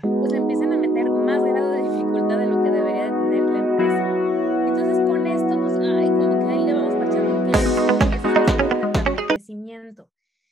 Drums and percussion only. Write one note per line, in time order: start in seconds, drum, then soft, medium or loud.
7.54 kick loud
7.54 snare medium
7.54 crash medium
8.01 kick loud
8.01 snare medium
8.48 kick loud
8.48 snare medium
8.94 kick loud
8.94 snare medium